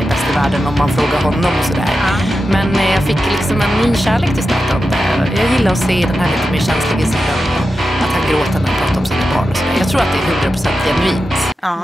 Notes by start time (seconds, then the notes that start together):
Already playing: D1
0.01 D2 A2
0.11 B0 B1 F#2 B2, kick, crash, china
0.33 B0 B1 F#2, kick
0.44 B1 F#2, kick
0.55 B0 B1 F#2, china
0.76 B1 F#2, kick
0.88 B1 F#2
0.98 B0 B1 F#2 B2, snare, china
1.21 B0 B1 F#2, kick
1.31 B1 F#2
1.42 B0 B1 F#2 B2, kick, china
1.64 B1 F#2
1.75 B1 F#2
1.85 B0 B1 F#2 B2, kick, china
2.07 B1 F#2, kick
2.17 B1 F#2, kick
2.29 B0 B1 F#2, china
2.51 F#1 B1 F#2, kick
2.61 B1 F#2
2.73 G1 G2 D3 G3, snare, china
2.95 G2 D3, kick
3.06 G2 D3
3.16 F#1 F#2 C#3 F#3, kick, china
3.39 F#1 F#2 C#3
3.50 F#2 C#3
3.60 B0 B1 F#2 B2, kick, china
3.82 B0 B1 F#2, kick
3.93 B1 F#2, kick
4.04 B0 B1 F#2, china
4.26 B1 F#2, kick
4.37 B1 F#2
4.48 B0 B1 F#2 B2, snare, china
4.70 B0 B1 F#2, kick
4.82 B1 F#2
4.92 B0 B1 F#2 B2, kick, china
5.15 B1 F#2
5.25 B1 F#2
5.35 B0 B1 F#2 B2, kick, china
5.58 B1 F#2, kick
5.69 B1 F#2, kick
5.80 B0 B1 F#2, china
6.02 B0 B1 F#2, kick
6.14 B1 F#2
6.24 C#1 B1 F#2 B2, high tom
6.36 snare
6.46 B1 F#2
6.57 B1 F#2, mid tom
6.68 D1 D2 A2 D3, kick, snare
6.89 D1 D2 A2, floor tom
7.02 D2 A2, floor tom
7.11 B0 B1 F#2 B2, kick, crash, china
7.34 E1 E2 B2 E3
7.46 kick
7.57 B0 B1 F#2, china
7.78 B0 B1 F#2 B2
8.01 snare, china
8.22 C1 C2 G2 C3, kick
8.44 B0 B1 F#2, china
8.66 B0 B1 F#2 B2, kick
8.88 B0 B1 F#2, kick, china
9.09 E1 E2 B2 E3
9.21 kick
9.32 B0 B1 F#2, china
9.54 F1 F2 C3 F3
9.76 B0 B1 F#2, snare, china
9.98 F#1 F#2 C#3 F#3, kick
10.20 B0 B1 F#2 B2, china
10.42 B0 B1 F#2, kick
10.64 B0 B1 F#2 B2, kick, china
10.86 E1 E2 B2 E3
10.97 kick
11.08 B0 B1 F#2, china
11.29 B0 B1 F#2 B2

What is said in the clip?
är bäst i världen om man frågar honom och sådär. Men eh, jag fick liksom en ny kärlek till Zlatan. Jag gillar att se den här lite mer känsliga sidan och att han gråter när han pratar om sina barn och sådär. Jag tror att det är 100% genuint.